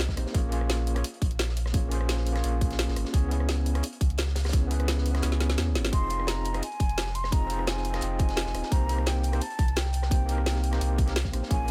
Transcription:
0.09 C2, kick, snare
0.16 A#1 A#3 C4 D#4 G4 C5, cross-stick, closed hi-hat
0.26 snare
0.33 A#1 A#3 C#4 F4 G#4 C#5, kick, closed hi-hat
0.49 A#3 C#4 F4, closed hi-hat
0.54 G#4 C#5
0.61 cross-stick
0.69 snare, closed hi-hat
0.87 closed hi-hat
0.94 A#3 C#4 F4 G#4 C#5, cross-stick, closed hi-hat
1.04 closed hi-hat
1.14 closed hi-hat
1.22 A#1, kick, closed hi-hat
1.31 closed hi-hat
1.39 snare, closed hi-hat
1.49 snare
1.57 closed hi-hat
1.66 cross-stick, snare
1.73 A#1 A#3 C#4 F4 G#4 C#5, kick, closed hi-hat
1.88 A#3 C#4 F4, closed hi-hat
1.93 G#4 C5
2.01 cross-stick
2.09 snare, closed hi-hat
2.17 snare
2.27 closed hi-hat
2.32 A#3 C#4 F4, cross-stick, snare, closed hi-hat
2.37 G#4 C#5
2.44 A#1, closed hi-hat
2.61 kick, closed hi-hat
2.71 snare, closed hi-hat
2.79 snare, closed hi-hat
2.88 A#1, snare
2.96 G#1, cross-stick, closed hi-hat
3.05 snare
3.12 C#2 B3 C#4 E4 G#4 C#5, kick, closed hi-hat
3.28 B3 C#4 E4, closed hi-hat
3.33 G#4 C#5
3.40 cross-stick
3.49 snare, closed hi-hat
3.66 closed hi-hat
3.73 B3 C#4 E4 G#4 C#5, cross-stick, closed hi-hat
3.83 closed hi-hat
3.93 closed hi-hat
4.01 C#2, kick, closed hi-hat
4.10 closed hi-hat
4.18 snare, closed hi-hat
4.27 snare
4.36 snare, closed hi-hat
4.44 cross-stick, snare, closed hi-hat
4.49 B3 C#4, snare, closed hi-hat
4.53 C#2 E4 G#4 C#5, kick, closed hi-hat
4.67 B3 C#4 E4, closed hi-hat
4.72 G#4 B4, closed hi-hat
4.80 cross-stick, closed hi-hat
4.88 snare, closed hi-hat
4.98 snare
5.06 closed hi-hat
5.11 B3 C#4 E4, cross-stick, closed hi-hat
5.15 G#4 C#5, snare
5.22 C#2, snare, closed hi-hat
5.32 snare
5.40 snare, closed hi-hat
5.49 snare, closed hi-hat
5.58 E2, snare, closed hi-hat
5.67 C#2
5.75 G#1, snare, closed hi-hat
5.85 snare
5.91 F1 C4 D#4 F4 G#4 D#5 C6, kick, closed hi-hat
6.07 C4 D#4 F4, closed hi-hat
6.12 G#4 D#5
6.20 cross-stick
6.27 A#5, snare, closed hi-hat
6.45 closed hi-hat
6.53 C4 D#4 F4 G#4 D#5, cross-stick, closed hi-hat
6.62 G#5, closed hi-hat
6.72 closed hi-hat
6.80 F1, kick, closed hi-hat
6.89 closed hi-hat
6.98 snare, closed hi-hat
7.06 snare
7.15 C6, closed hi-hat
7.24 cross-stick, snare
7.31 F1 C4 D#4 F4 G#4 D#5 A#5, kick, closed hi-hat
7.46 C4 D#4 F4, closed hi-hat
7.51 G#4 C5
7.59 cross-stick
7.67 G#5, snare, closed hi-hat
7.77 snare
7.85 closed hi-hat
7.90 C4 D#4 F4, cross-stick, snare, closed hi-hat
7.95 G#4 D#5
8.01 F1 G5, closed hi-hat
8.19 G#5, kick, closed hi-hat
8.29 snare, closed hi-hat
8.37 snare, closed hi-hat
8.46 F1, snare
8.54 D#1, cross-stick, closed hi-hat
8.63 snare
8.70 C2 A#3 C4 D#4 G4 C5 A#5, kick, closed hi-hat
8.86 A#3 C4 D#4, closed hi-hat
8.91 G4 C5
8.98 cross-stick
9.06 G5, snare, closed hi-hat
9.23 closed hi-hat
9.31 A#3 C4 D#4 G4 C5, cross-stick, closed hi-hat
9.41 A5, closed hi-hat
9.50 closed hi-hat
9.59 C2, kick, closed hi-hat
9.68 closed hi-hat
9.76 G5, snare, closed hi-hat
9.85 snare
9.93 closed hi-hat
10.02 cross-stick, snare
10.09 C2 A#3 C4 D#4 G4 C5, kick, closed hi-hat
10.26 A#3 C4 D#4, closed hi-hat
10.30 G4 A#4
10.38 cross-stick
10.46 snare, closed hi-hat
10.55 snare
10.64 closed hi-hat
10.71 A#3 C4 D#4 G4 C5, cross-stick, snare, closed hi-hat
10.81 C2, closed hi-hat
10.98 kick, closed hi-hat
11.06 A#3 C4 D#4 G4 A#4, snare, closed hi-hat
11.16 snare, closed hi-hat
11.24 C2, kick, snare
11.31 A#1 A#3 C4 D#4 G4 C5, cross-stick, closed hi-hat
11.43 snare
11.49 A#1 A#3 C#4 F4 G#4 C#5 G#5, kick, closed hi-hat
11.65 A#3 C#4

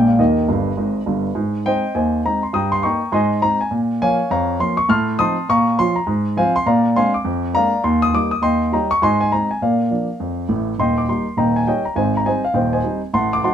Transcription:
Already playing: A#1 A#2 G#3 A#3 D4 G5
0.08 F5
0.19 D#2 D#3 G4 A#4 D#5
0.48 G1 G2
0.77 G#1 G#2
1.06 G1 G2
1.35 G#2
1.65 G#3 C4 D#4 C5 D#5 G5
1.95 D#2 C5 D#5 G#5
2.25 G#3 C4 D#4 A#5
2.43 C6
2.53 G2 G5 A#5 D#6
2.72 C6
2.83 A#3 D#4 G5 A#5 C#6
3.12 G#2 D#5 G#5 C6
3.42 G#3 C4 D#4 A#5
3.61 G#5
3.71 A#2
4.02 F3 A#3 C#4 C#5 F5 G#5
4.30 F2 C#5 F5 A#5
4.59 F3 A#3 C#4 C6
4.77 C#6
4.89 A2 A5 C6 F6
5.19 F3 C4 D#4 A5 C6 D#6
5.49 A#2 F5 A#5 C#6
5.79 F3 C#4 F4 C6
5.96 A#5
6.07 G#2
6.37 F3 C4 F4 C5 F5 G#5
6.56 C6
6.66 A#2 D5 F5 A#5
6.95 G#3 C4 D4 F5 G#5 C6
7.14 D6
7.25 F2
7.54 G#3 A#3 D4 D5 F5 A#5
7.84 D#2 C6
8.02 D#6
8.14 G3 A#3 D#4 D6
8.31 D#6
8.42 D#2 D#5 G5 C6
8.72 G3 C#4 D#4 D#5 G5 A#5
8.91 C#6
9.02 G#2 D#5 G#5 C6
9.21 G#5
9.32 G#3 C4 D#4 A#5
9.51 G#5
9.62 A#2 A#4 D5 F5
9.91 F3 A#3 D4
10.20 F2
10.49 A1 A2
10.79 D#1 D#2 D#5 G5 C6
10.98 D6
11.09 G3 A#3 D#4 C6
11.37 D#1 D#2 D#5 G5 A#5
11.56 G#5
11.67 G3 C#4 D#4 C#5 D#5 G5
11.85 A#5
11.96 G#1 G#2 C5 D#5 G#5
12.17 A#5
12.26 G3 C4 D#4 C5 D#5 G#5
12.45 F5
12.54 D#1 D#2 C5 D#5 G5
12.73 C5 D#5 G#5
12.84 G3 C4 D#4
13.13 A1 A2 F#5 A5 C6
13.33 D6
13.44 F#3 C4 D#4 F#5 A5 C6

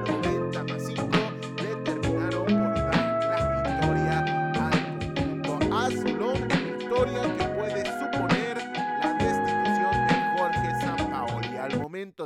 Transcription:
Already playing: A#1 A#2 G#3 D#4 F#4 G#4 C5 D#5
0.06 D#4, snare, closed hi-hat, shaker
0.21 C3 F3 A3 D#4, kick, closed hi-hat, shaker
0.25 F1 D#4 F4 G4 C5
0.33 A4
0.52 closed hi-hat, shaker
0.68 muted hollow-body jazz guitar stroke, closed hi-hat
0.96 A1 C#4, closed hi-hat, shaker
1.13 C4 C5, finger snap, snare, clap, closed hi-hat, shaker
1.42 closed hi-hat, shaker
1.58 muted hollow-body jazz guitar stroke, snare, closed hi-hat, shaker
1.86 D#4, closed hi-hat, shaker
2.01 A#1 A#2 G#3 A#3 C#4, kick, closed hi-hat, shaker
2.05 E4 G#4 C#5
2.09 B4
2.16 C#5
2.31 closed hi-hat, shaker
2.47 G#3 E5, closed hi-hat
2.76 C#2, kick, closed hi-hat, shaker
2.92 A#3 E5, finger snap, snare, clap, closed hi-hat, shaker
3.20 closed hi-hat, shaker
3.37 C#2, muted hollow-body jazz guitar stroke, kick, closed hi-hat, shaker
3.65 C#4 G5, snare, closed hi-hat, shaker
3.79 C#3 D#3 G3 A#3 D#4, kick, closed hi-hat, shaker
3.83 D#2 F4 G4
3.88 C#5
4.11 closed hi-hat, shaker
4.27 muted hollow-body jazz guitar stroke, closed hi-hat
4.54 F2 A#3, closed hi-hat, shaker
4.72 finger snap, muted hollow-body jazz guitar stroke, snare, clap, closed hi-hat, shaker
5.00 kick, closed hi-hat, shaker
5.16 C#4, kick, snare, closed hi-hat, shaker
5.44 C#4, closed hi-hat, shaker
5.60 G#1 G#3 B3 D#4 F#4, kick, closed hi-hat, shaker
5.64 B3 F#4 G#4
5.89 closed hi-hat, shaker
6.02 B3 B4
6.08 A#4, closed hi-hat
6.34 A#1, kick, closed hi-hat, shaker
6.50 C#4 B4, finger snap, snare, clap, closed hi-hat, shaker
6.78 closed hi-hat, shaker
6.96 A#1 C#5, muted hollow-body jazz guitar stroke, kick, closed hi-hat, shaker
7.23 D#4, snare, closed hi-hat, shaker
7.39 F#1 F#4 D#5, kick, closed hi-hat, shaker
7.68 closed hi-hat, shaker
7.85 F5, muted hollow-body jazz guitar stroke, closed hi-hat
8.13 A#1 C#4, closed hi-hat, shaker
8.30 B3 F#5, finger snap, snare, clap, closed hi-hat, shaker
8.58 closed hi-hat, shaker
8.75 G#5, muted hollow-body jazz guitar stroke, snare, closed hi-hat, shaker
9.02 D#4, closed hi-hat, shaker
9.17 G#1 G#3 C#4 D#4, kick, closed hi-hat, shaker
9.21 F#4 A#4
9.25 C#5
9.48 closed hi-hat, shaker
9.65 G#3, closed hi-hat
9.92 B1, kick, closed hi-hat, shaker
10.09 B3, finger snap, snare, clap, closed hi-hat, shaker
10.37 closed hi-hat, shaker
10.53 B1, muted hollow-body jazz guitar stroke, kick, closed hi-hat, shaker
10.81 C#4, snare, closed hi-hat, shaker
10.98 F#1 D#4, kick, closed hi-hat, shaker
11.27 A#1, closed hi-hat, shaker
11.43 muted hollow-body jazz guitar stroke, closed hi-hat
11.70 G#1 B3, closed hi-hat, shaker

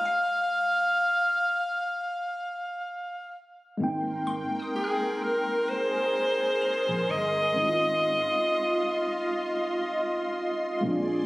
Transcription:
Already playing: F5
0.05 F5
3.77 G#1 G#3 A#3 C4 A#4 G5 C6
3.82 D#4 G5
4.27 C6
4.60 D#6
4.75 G#4
4.84 F6
5.23 A#4
5.68 G#4 C5
6.61 A#5
6.89 A#1
7.09 G1 D#5
7.53 G#1 G#3 C4 C#4 F4 D#5
7.57 D#4 E4
7.65 F4
10.81 A#1 G#3 A#3 C4 G#4 D5 C6
10.85 D4 F4

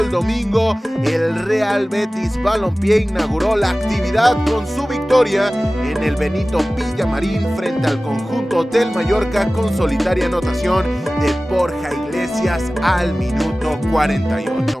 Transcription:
Already playing: B1
0.00 B3
0.10 D3, closed hi-hat
0.21 A1 A3, closed hi-hat
0.42 G1 G3, closed hi-hat
0.53 E2
0.64 A3
0.85 C4, cross-stick, closed hi-hat
0.96 A2
1.06 finger snap, snare, closed hi-hat
1.28 A3
1.38 closed hi-hat
1.49 C4
1.70 C4, cross-stick, closed hi-hat
1.91 A3, closed hi-hat
2.13 A3, closed hi-hat
2.23 A1
2.34 B3
2.55 A3, cross-stick, closed hi-hat
2.66 E2
2.76 G3, closed hi-hat
2.82 closed hi-hat
2.87 closed hi-hat
2.92 closed hi-hat
2.98 A1
3.08 A3, closed hi-hat
3.19 G1, finger snap, snare, closed hi-hat
3.30 A1
3.40 B3, cross-stick, snare, closed hi-hat
3.51 G1, closed hi-hat
3.61 B1 D3 A3 B3 D4 F#4 D5, closed hi-hat
3.83 A3, closed hi-hat
3.93 B1
4.04 B3 B4
4.15 F#3
4.25 B1 D4 D5 F#5, cross-stick, closed hi-hat
4.36 D2
4.47 finger snap, snare, closed hi-hat
4.68 B3 D5
4.78 closed hi-hat
4.89 D4 B4
5.10 D4, cross-stick, closed hi-hat
5.32 B3 F#4 E5, closed hi-hat
5.53 A3, closed hi-hat
5.64 B1
5.74 B3 B4
5.95 A3 D5, cross-stick, closed hi-hat
6.06 B1
6.17 F#3, closed hi-hat
6.27 F#2
6.38 B1 D5
6.49 A3, closed hi-hat
6.59 B4 G5, finger snap, snare, closed hi-hat
6.70 B1
6.80 B3 F#5, cross-stick, open hi-hat
6.91 D3, closed hi-hat
7.02 A1 C3 A3 E4 E5, closed hi-hat
7.23 G1 G3, closed hi-hat
7.34 E2
7.44 A3 B4
7.66 C4 C5 G5, cross-stick, closed hi-hat
7.76 A2
7.87 finger snap, snare, closed hi-hat
8.08 A3 C5
8.19 closed hi-hat
8.30 C4 B4
8.51 C4, cross-stick, closed hi-hat
8.72 A3 E4 F#5, closed hi-hat
8.93 A3, closed hi-hat
9.04 A1
9.15 B3 B4
9.35 A3 C5 E5, cross-stick, closed hi-hat
9.47 E2
9.57 G3, closed hi-hat
9.63 closed hi-hat
9.68 closed hi-hat
9.73 closed hi-hat
9.78 A1 C5
9.89 A3, closed hi-hat
10.00 G1 B4, finger snap, snare, closed hi-hat
10.10 A1
10.21 B3, cross-stick, snare, closed hi-hat
10.32 G1, closed hi-hat
10.42 B1 D3 B3 F#4 D5, closed hi-hat
10.64 A3, closed hi-hat
10.74 B1
10.85 B3 B4
10.96 F#3
11.06 B1 D4 D5 F#5, cross-stick, closed hi-hat
11.17 D2
11.27 finger snap, snare, closed hi-hat
11.49 B3 D5
11.59 closed hi-hat
11.70 D4 B4
11.91 D4, cross-stick, closed hi-hat
12.12 B3 F#4 E5, closed hi-hat
12.34 A3, closed hi-hat
12.45 B1
12.55 B3 B4
12.76 A3 D5, cross-stick, closed hi-hat
12.87 B1
12.98 F#3, closed hi-hat
13.08 F#2
13.19 B1 D5
13.30 A3, closed hi-hat
13.40 B4 G5, finger snap, snare, closed hi-hat
13.51 B1
13.61 B3 F#5, cross-stick, open hi-hat
13.72 D3, closed hi-hat
13.83 A1 C3 A3 C4 E4 E5, closed hi-hat
14.04 G1 G3, closed hi-hat
14.15 E2
14.25 A3 B4
14.46 C4 C5 G5, cross-stick, closed hi-hat
14.57 A2
14.68 finger snap, snare, closed hi-hat

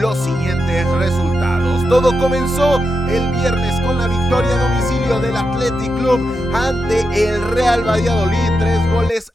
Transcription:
Already playing: C2 C3
0.08 C4
0.21 E4
0.34 F1 F2 F5
0.59 G#5
0.84 C4 C5
1.09 G#5
1.34 F5
1.59 C4 G#5
1.84 F1 F2 E5
2.09 G5
2.34 C4 C5
2.59 G5
2.84 E5
3.08 C4 G5
3.32 F1 F2 F5
3.56 G#5
3.82 C4 C5
4.06 G#5
4.31 A#1 A#2 C#5
4.56 G5
4.81 C2 C3 C5
5.06 E5
5.32 C4 G4
5.57 E5
5.83 C5
6.08 C4 E5
6.33 F1 F2 C5
6.59 F5
6.83 C4 G#4
7.10 F5
7.35 C5
7.58 C4 F5
7.83 E1 E2 C5
8.09 G5
8.33 C4 A#4
8.58 G5
8.84 C5

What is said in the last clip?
los siguientes resultados. Todo comenzó el viernes con la victoria a domicilio del Athletic Club ante el Real Valladolid, tres goles